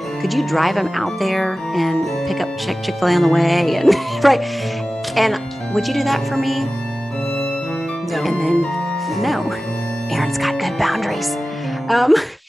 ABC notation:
X:1
M:3/4
L:1/16
Q:1/4=60
K:Dm
V:1 name="Violin"
a b c'2 d'2 b2 a2 g2 | f2 e2 d2 e2 f2 g2 | a4 e'3 d' c'2 b2 | a6 g2 f2 z2 |]
V:2 name="Harpsichord"
[A,DF]8 [A,EA]4 | [A,DA]12 | [A,EG]8 [A,DF]4 | [A,^CG]8 [A,DF]4 |]
V:3 name="Harpsichord" clef=bass
D,2 F,2 A,2 E,2 ^C,2 A,,2 | D,2 C,2 B,,2 A,,2 C,2 B,,2 | ^C,2 B,,2 C,2 E,2 D,2 F,2 | A,,2 B,,2 ^C,2 E,2 D,2 =C,2 |]
V:4 name="Cello" clef=bass
D,2 F,2 A,2 E,2 ^C,2 A,,2 | D,2 C,2 B,,2 A,,2 C,2 B,,2 | ^C,2 B,,2 C,2 E,2 D,2 F,2 | A,,2 B,,2 ^C,2 E,2 D,2 =C,2 |]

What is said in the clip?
could you drive them out there and pick up Chick Chick Fil A on the way? And right, and would you do that for me? No. And then no, Erin's got good boundaries. Um,